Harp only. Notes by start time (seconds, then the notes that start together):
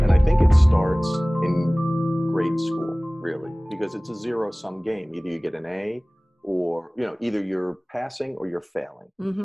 Already playing: C3 F3 A3 D4 A4
0.68 C3 E3
0.72 A3 E4
0.76 A4
3.42 C3 E3 A3 E4
3.46 A4
4.04 C3 F3
4.08 A3 D4
4.12 A4